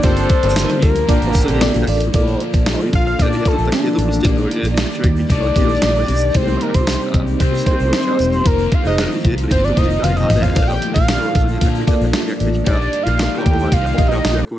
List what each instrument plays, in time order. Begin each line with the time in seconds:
Already playing: analog synth pad G3
0.02 fingered electric bass G1, overdriven electric guitar G2 D3 G3, analog synth pad D3 F3 A#3 F4, horn section F3 D4 A4, fm electric piano A3 D4 F4 G4 D5, analog synth lead C5, kick, closed hi-hat, shaker
0.09 fm electric piano A#3
0.17 closed hi-hat, shaker
0.29 analog synth lead C5, kick, closed hi-hat, shaker
0.42 fingered electric bass G1, closed hi-hat, shaker
0.55 overdriven electric guitar G2 D3 G3, snare, closed hi-hat, tambourine, shaker
0.69 closed hi-hat, shaker
0.82 fingered electric bass D2, analog synth lead A#4, kick, closed hi-hat, shaker
0.95 closed hi-hat, shaker
1.07 fingered electric bass A#1, overdriven electric guitar A#2 F3, horn section D3 A#3 G4, fm electric piano A#3 D4 F4 D5 A5, kick, closed hi-hat, shaker
1.11 overdriven electric guitar A#3
1.22 fingered electric bass A1, closed hi-hat, shaker
1.35 fingered electric bass A1, kick, closed hi-hat, shaker
1.48 fingered electric bass A#1, analog synth lead A4, closed hi-hat, shaker
1.61 fm electric piano A#3 D4 F4 A4 D5, snare, closed hi-hat, tambourine, shaker
1.74 fingered electric bass A#1, closed hi-hat, shaker
1.87 fingered electric bass A1, fm electric piano A#3 D4 F4 A4 D5, open hi-hat, shaker
2.00 closed hi-hat, shaker
2.12 fingered electric bass A#1, overdriven electric guitar A#2 F3, analog synth pad D3 F3 A#3 F4 A4, fm electric piano A#3 F4 A4 D5, kick, closed hi-hat, shaker
2.16 overdriven electric guitar A#3
2.27 shaker
2.40 closed hi-hat
2.53 fingered electric bass A#1, kick, closed hi-hat, shaker
2.66 snare, closed hi-hat, shaker
2.80 shaker
2.93 fingered electric bass A#1, analog synth lead F5, kick, closed hi-hat
3.06 shaker
3.19 overdriven electric guitar A#2 F3 A#3, fingered electric bass A#2, analog synth lead D5, kick, closed hi-hat, shaker
3.32 shaker
3.45 overdriven electric guitar F3 A#3, fm electric piano A#3 F4 A4 D5, analog synth lead A4, kick, closed hi-hat, shaker
3.58 fingered electric bass A#1, shaker
3.72 analog synth lead D4, snare, closed hi-hat, shaker
3.85 shaker
3.98 fingered electric bass A1, closed hi-hat, shaker
4.11 shaker
4.23 fingered electric bass A#1, overdriven electric guitar D#3 A#3, analog synth pad D#3 G3 G4 D5, fm electric piano D#3 A#3 G4 D5, kick, closed hi-hat, shaker
4.37 shaker
4.51 closed hi-hat
4.63 fingered electric bass A#1, closed hi-hat, shaker
4.77 snare, closed hi-hat, shaker
4.90 shaker
5.04 fingered electric bass D#2, kick, closed hi-hat
5.16 shaker
5.29 fingered electric bass C2, overdriven electric guitar D#3 A#3 D#4, analog synth lead D5, kick, closed hi-hat, shaker
5.42 shaker
5.55 fingered electric bass A#1, fm electric piano A#3 D#4 G4 D5, overdriven electric guitar A#3 D#4, kick, closed hi-hat, shaker
5.69 shaker
5.82 fingered electric bass A#1, snare, closed hi-hat, shaker
5.95 shaker
6.08 fingered electric bass B1, closed hi-hat, shaker
6.22 shaker
6.33 fingered electric bass C2, overdriven electric guitar C3 G3, fm electric piano A#3 D#4 G4 C5, analog synth pad C4, analog synth lead C5, kick, closed hi-hat, shaker
6.37 overdriven electric guitar C4
6.48 shaker
6.61 analog synth lead A#4, closed hi-hat
6.74 fingered electric bass C2, analog synth lead C5, kick, closed hi-hat, shaker
6.87 snare, closed hi-hat, shaker
7.01 shaker
7.14 fingered electric bass C2, kick, closed hi-hat
7.27 shaker
7.39 overdriven electric guitar C3 G3 C4, fingered electric bass C3, analog synth lead C5, kick, closed hi-hat, shaker
7.54 shaker
7.66 overdriven electric guitar G3 C4, fm electric piano A#3 D#4 G4 C5, kick, closed hi-hat, shaker
7.80 fingered electric bass C2, shaker
7.93 snare, closed hi-hat, shaker
8.06 shaker
8.19 fingered electric bass E1, closed hi-hat, shaker
8.33 shaker
8.44 fingered electric bass F1, overdriven electric guitar F3 C4, analog synth pad F3 A#3 F4, fm electric piano A#3 D#4 F4 C5, analog synth lead A#4, kick, closed hi-hat, shaker
8.48 overdriven electric guitar F4
8.59 shaker
8.72 analog synth lead F5, kick, closed hi-hat
8.85 fingered electric bass F1, analog synth lead D#5, shaker
8.98 snare, closed hi-hat, tambourine, shaker
9.12 shaker
9.25 fingered electric bass C2, kick, closed hi-hat
9.38 closed hi-hat, shaker
9.49 fingered electric bass G1, overdriven electric guitar F3 C4 F4, analog synth lead C5, kick, closed hi-hat, shaker
9.64 analog synth lead D5, shaker
9.76 fingered electric bass F1, fm electric piano A#3 D#4 F4 C5, overdriven electric guitar C4 F4, analog synth lead D#5, kick, closed hi-hat, shaker
9.90 shaker
10.03 fingered electric bass F1, analog synth lead F5, closed hi-hat, high tom, shaker
10.16 analog synth lead D#5, mid tom, shaker
10.29 fingered electric bass A1, mid tom, open hi-hat, shaker
10.42 analog synth lead F5, floor tom, shaker
10.55 fingered electric bass A#1, overdriven electric guitar A#2 F3, analog synth pad D3 A4, fm electric piano A#3 F4 A4 D5, analog synth lead F5, kick, closed hi-hat, shaker
10.59 overdriven electric guitar A#3
10.67 analog synth lead G5, shaker
10.82 closed hi-hat
10.94 fingered electric bass A#1, analog synth lead F5, kick, closed hi-hat, shaker
11.08 snare, closed hi-hat, tambourine, shaker
11.22 shaker
11.35 fingered electric bass A#1, kick, closed hi-hat
11.48 shaker
11.60 overdriven electric guitar A#2 F3 A#3, fingered electric bass A#2, kick, closed hi-hat, shaker
11.75 shaker
11.86 overdriven electric guitar F3 A#3, fm electric piano A#3 F4 A4 D5, kick, closed hi-hat, shaker
12.01 fingered electric bass A#1, shaker
12.13 snare, closed hi-hat, tambourine, shaker
12.27 shaker
12.40 fingered electric bass A1, closed hi-hat, shaker
12.54 shaker
12.65 fingered electric bass A#1, overdriven electric guitar D#3 A#3, analog synth pad D#3 G3 D#4 G4, fm electric piano A#3 D#4 G4 D5, analog synth lead D5, kick, closed hi-hat, shaker
12.70 overdriven electric guitar D#4
12.81 shaker
12.93 closed hi-hat
13.03 fingered electric bass A#1, analog synth lead F5, closed hi-hat, shaker
13.19 snare, closed hi-hat, tambourine, shaker
13.33 shaker
13.38 analog synth lead G5
13.46 fingered electric bass D#2, kick, closed hi-hat
13.59 shaker
13.71 fingered electric bass C2, overdriven electric guitar D#3 A#3 D#4, analog synth lead F5, kick, closed hi-hat, shaker
13.86 shaker
13.97 fingered electric bass A#1, fm electric piano A#3 D#4 G4 D#5, overdriven electric guitar A#3 D#4, kick, closed hi-hat, shaker
14.08 analog synth lead D#5, shaker
14.25 fingered electric bass A#1, snare, closed hi-hat, tambourine, shaker
14.38 shaker